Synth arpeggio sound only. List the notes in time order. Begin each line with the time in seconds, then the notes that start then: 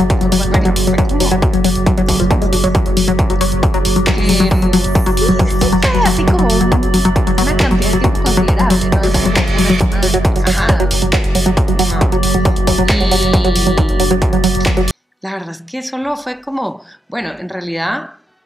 0.21 F#3
0.32 F#3
0.54 F#3
0.65 F#3
0.87 F#3
0.98 F#3
1.20 F#3
1.31 F#3
1.53 F#3
1.64 F#3
1.86 F#3
1.98 F#3
2.20 F3
2.30 D4
2.42 G#3
2.53 F#3
2.64 F#3
2.75 F#3
2.97 F#3
3.08 F#3
3.30 F#3
3.41 F#3
3.63 F#3
3.74 F#3
3.96 F#3
4.07 F#3
4.29 F#3
4.40 F#3
4.62 F#3
4.73 F#3
4.95 F#3
5.06 F#3
5.28 F#3
5.39 F#3
5.61 F#3
5.72 F#3
5.95 F#3
6.06 F#3
6.28 F#3
6.39 F#3
6.61 F#3
6.72 F#3
6.94 F#3
7.05 F#3
7.27 F#3
7.38 F#3
7.60 F#3
7.71 F#3
7.93 F#3
8.04 F#3
8.26 F#3
8.37 F#3
8.59 F#3
8.70 F#3
8.92 F#3
9.03 F#3
9.25 F#3
9.36 F#3
9.59 F#3
9.70 F#3
9.81 F#3
10.03 F#3
10.14 F#3
10.36 F#3
10.47 F#3
10.69 F#3
10.80 F#3
11.02 F#3
11.13 F#3
11.35 F#3
11.46 F#3
11.68 F#3
11.79 F#3
12.01 F#3
12.12 F#3
12.34 F#3
12.45 F#3
12.67 F#3
12.78 F#3
13.00 F#3
13.11 F#3
13.33 F#3
13.44 F#3
13.67 F#3
13.77 F#3
14.00 F#3
14.11 F#3
14.33 F#3
14.44 F#3
14.66 F#3
14.77 F#3